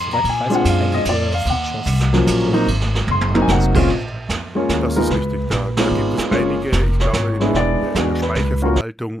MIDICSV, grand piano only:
0, 0, Header, 1, 2, 480
1, 0, Start_track
1, 0, Tempo, 405954
1, 281, Time_signature, 3, 2, 24, 8
1, 10417, End_track
2, 0, Start_track
2, 0, Title_t, "Grand piano"
2, 0, Program_c, 0, 0
2, 0, Note_on_c, 0, 84, 97
2, 133, Note_off_c, 0, 84, 0
2, 156, Note_on_c, 0, 82, 88
2, 296, Note_off_c, 0, 82, 0
2, 348, Note_on_c, 0, 80, 83
2, 586, Note_on_c, 0, 56, 71
2, 599, Note_on_c, 0, 60, 64
2, 600, Note_on_c, 0, 62, 63
2, 606, Note_on_c, 0, 65, 80
2, 622, Note_off_c, 0, 80, 0
2, 647, Note_on_c, 0, 78, 95
2, 781, Note_off_c, 0, 78, 0
2, 815, Note_on_c, 0, 77, 85
2, 1094, Note_off_c, 0, 77, 0
2, 1113, Note_on_c, 0, 75, 89
2, 1201, Note_off_c, 0, 56, 0
2, 1207, Note_off_c, 0, 60, 0
2, 1207, Note_off_c, 0, 62, 0
2, 1211, Note_off_c, 0, 65, 0
2, 1253, Note_off_c, 0, 75, 0
2, 1290, Note_on_c, 0, 74, 79
2, 1571, Note_off_c, 0, 74, 0
2, 1589, Note_on_c, 0, 77, 86
2, 1730, Note_off_c, 0, 77, 0
2, 1772, Note_on_c, 0, 78, 87
2, 2516, Note_on_c, 0, 54, 80
2, 2518, Note_on_c, 0, 58, 70
2, 2528, Note_on_c, 0, 61, 65
2, 2531, Note_on_c, 0, 53, 85
2, 2961, Note_off_c, 0, 54, 0
2, 2963, Note_off_c, 0, 58, 0
2, 2968, Note_off_c, 0, 61, 0
2, 2969, Note_off_c, 0, 53, 0
2, 2987, Note_on_c, 0, 54, 79
2, 2995, Note_on_c, 0, 58, 77
2, 2998, Note_on_c, 0, 60, 68
2, 3003, Note_on_c, 0, 63, 90
2, 3135, Note_off_c, 0, 78, 0
2, 3136, Note_off_c, 0, 54, 0
2, 3140, Note_off_c, 0, 58, 0
2, 3142, Note_off_c, 0, 60, 0
2, 3144, Note_off_c, 0, 63, 0
2, 3683, Note_on_c, 0, 84, 81
2, 3953, Note_on_c, 0, 54, 75
2, 3953, Note_on_c, 0, 58, 69
2, 3961, Note_on_c, 0, 60, 66
2, 3964, Note_on_c, 0, 63, 85
2, 4030, Note_off_c, 0, 84, 0
2, 4042, Note_on_c, 0, 80, 95
2, 4116, Note_off_c, 0, 80, 0
2, 4155, Note_on_c, 0, 78, 90
2, 4399, Note_off_c, 0, 54, 0
2, 4399, Note_off_c, 0, 58, 0
2, 4403, Note_off_c, 0, 60, 0
2, 4405, Note_off_c, 0, 63, 0
2, 4434, Note_on_c, 0, 46, 90
2, 4436, Note_on_c, 0, 56, 75
2, 4439, Note_on_c, 0, 60, 82
2, 4446, Note_on_c, 0, 61, 83
2, 4452, Note_on_c, 0, 65, 96
2, 4506, Note_off_c, 0, 78, 0
2, 4579, Note_off_c, 0, 46, 0
2, 4580, Note_off_c, 0, 56, 0
2, 4582, Note_off_c, 0, 60, 0
2, 4585, Note_off_c, 0, 61, 0
2, 4588, Note_off_c, 0, 65, 0
2, 5380, Note_on_c, 0, 56, 59
2, 5386, Note_on_c, 0, 58, 56
2, 5388, Note_on_c, 0, 61, 60
2, 5392, Note_on_c, 0, 65, 67
2, 5396, Note_on_c, 0, 73, 72
2, 5833, Note_off_c, 0, 56, 0
2, 5837, Note_off_c, 0, 58, 0
2, 5837, Note_off_c, 0, 61, 0
2, 5839, Note_off_c, 0, 65, 0
2, 5840, Note_off_c, 0, 73, 0
2, 5868, Note_on_c, 0, 70, 81
2, 5874, Note_on_c, 0, 56, 69
2, 5877, Note_on_c, 0, 59, 66
2, 5881, Note_on_c, 0, 63, 67
2, 5885, Note_on_c, 0, 65, 73
2, 6019, Note_off_c, 0, 56, 0
2, 6021, Note_off_c, 0, 59, 0
2, 6023, Note_off_c, 0, 63, 0
2, 6025, Note_off_c, 0, 65, 0
2, 6028, Note_off_c, 0, 70, 0
2, 6053, Note_on_c, 0, 71, 69
2, 6793, Note_off_c, 0, 71, 0
2, 6833, Note_on_c, 0, 56, 64
2, 6835, Note_on_c, 0, 59, 61
2, 6838, Note_on_c, 0, 73, 72
2, 6839, Note_on_c, 0, 63, 60
2, 6844, Note_on_c, 0, 65, 73
2, 7434, Note_off_c, 0, 73, 0
2, 7443, Note_off_c, 0, 56, 0
2, 7444, Note_on_c, 0, 72, 46
2, 7445, Note_off_c, 0, 59, 0
2, 7447, Note_off_c, 0, 63, 0
2, 7450, Note_off_c, 0, 65, 0
2, 7461, Note_on_c, 0, 56, 67
2, 7468, Note_on_c, 0, 58, 53
2, 7472, Note_on_c, 0, 61, 56
2, 7480, Note_on_c, 0, 65, 71
2, 7481, Note_off_c, 0, 72, 0
2, 7496, Note_on_c, 0, 73, 76
2, 7753, Note_off_c, 0, 56, 0
2, 7757, Note_off_c, 0, 58, 0
2, 7759, Note_off_c, 0, 61, 0
2, 7763, Note_off_c, 0, 65, 0
2, 7934, Note_off_c, 0, 73, 0
2, 7974, Note_on_c, 0, 70, 50
2, 8273, Note_off_c, 0, 70, 0
2, 8291, Note_on_c, 0, 73, 83
2, 8752, Note_on_c, 0, 56, 72
2, 8757, Note_on_c, 0, 59, 65
2, 8763, Note_on_c, 0, 62, 65
2, 8767, Note_on_c, 0, 64, 80
2, 8883, Note_off_c, 0, 73, 0
2, 8943, Note_on_c, 0, 74, 85
2, 9366, Note_off_c, 0, 56, 0
2, 9368, Note_off_c, 0, 59, 0
2, 9371, Note_off_c, 0, 62, 0
2, 9373, Note_off_c, 0, 64, 0
2, 9405, Note_on_c, 0, 56, 59
2, 9408, Note_on_c, 0, 59, 48
2, 9417, Note_on_c, 0, 62, 53
2, 9422, Note_on_c, 0, 66, 62
2, 9681, Note_off_c, 0, 74, 0
2, 9688, Note_off_c, 0, 56, 0
2, 9689, Note_off_c, 0, 59, 0
2, 9694, Note_off_c, 0, 62, 0
2, 9696, Note_off_c, 0, 66, 0
2, 9726, Note_on_c, 0, 71, 76
2, 10169, Note_off_c, 0, 71, 0
2, 10195, Note_on_c, 0, 58, 65
2, 10195, Note_on_c, 0, 61, 61
2, 10198, Note_on_c, 0, 70, 65
2, 10205, Note_on_c, 0, 65, 65
2, 10207, Note_on_c, 0, 66, 70
2, 10344, Note_off_c, 0, 58, 0
2, 10344, Note_off_c, 0, 61, 0
2, 10349, Note_off_c, 0, 65, 0
2, 10350, Note_off_c, 0, 66, 0
2, 10357, Note_off_c, 0, 70, 0
2, 10370, Note_on_c, 0, 73, 73
2, 10417, Note_off_c, 0, 73, 0
2, 10417, End_track
0, 0, End_of_file